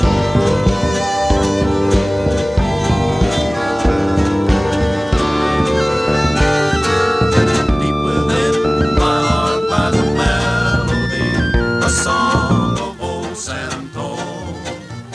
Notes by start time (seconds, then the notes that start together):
0.03 G1 G2 D3 G3 A#3 D4 G4 A#4, kick, floor tom, crash
0.19 G3 A#3 D4 A#4
0.35 G1 F4 A#4, floor tom, mid tom
0.50 G3 A#3 D4 A#4
0.66 G2 D3 G3 A#3 D4 A#4, kick, snare, mid tom
0.83 floor tom
0.98 G3 A#3 D4 G4 A#4
1.30 G2 D3, kick, floor tom
1.46 G3 A#3 D4 A#4
1.61 G3 A#3 D4 A4 A#4, floor tom
1.93 G2 D3 G3 A#3 D4 A#4, kick, snare
2.09 G3 A#3 D4 A#4
2.26 G4, floor tom
2.41 G3 A#3 D4 A#4
2.57 G1 G2 D3 G3 A#3 D4 G4 A#4, kick, floor tom
2.73 G3 A#3 D4 A#4
2.89 G1 F4 A#4, floor tom, mid tom
3.05 G3 A#3 D4 A#4
3.21 G2 D3 G3 A#3 D4 A#4, kick, snare, mid tom
3.38 floor tom
3.52 G3 A#3 D4 G4 A#4
3.68 G3 A#3 D4 A#4
3.85 G2 D3, kick, floor tom
4.00 G3 A#3 D4 A#4
4.16 G3 A#3 D4 A4 A#4, floor tom
4.48 G2 D3 G3 A#3 D4 A#4, kick, snare
4.63 G3 A#3 D4 A#4
4.81 G4, floor tom
4.95 G3 A#3 D4 A#4
5.12 D2 D3 F4 E6, kick, floor tom, crash
5.16 D6
5.46 A4
5.60 floor tom
5.76 A3 G6
5.80 E6
6.08 D2 F4
6.24 floor tom
6.40 A2 D3 F6, kick
6.71 A4 G6, floor tom
6.76 E6
7.06 A3
7.21 floor tom, mid tom
7.37 D2 F4, mid tom
7.69 D2 D3 F4 D6, kick, floor tom
8.04 A4
8.17 floor tom
8.32 A3 E6
8.37 D6
8.64 D2 F4 E6
8.81 E6 G6, floor tom
8.97 A2 D3 D6, kick
9.02 E6
9.30 A4, floor tom
9.62 A3
9.78 floor tom, mid tom
9.93 D2 F4, mid tom
10.26 A#1 A#2 F4 G6, kick, floor tom
10.32 F6
10.61 A#4
10.74 floor tom
10.91 A#3 A6
11.21 A#1 F4
11.38 G6, floor tom
11.54 A#2 F3 G6, kick
11.60 F6
11.87 A#4, floor tom
12.19 A#3
12.35 floor tom, mid tom
12.50 A#1 F4 D6, mid tom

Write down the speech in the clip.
Deep within my heart lies a melody, a song of old San Antone,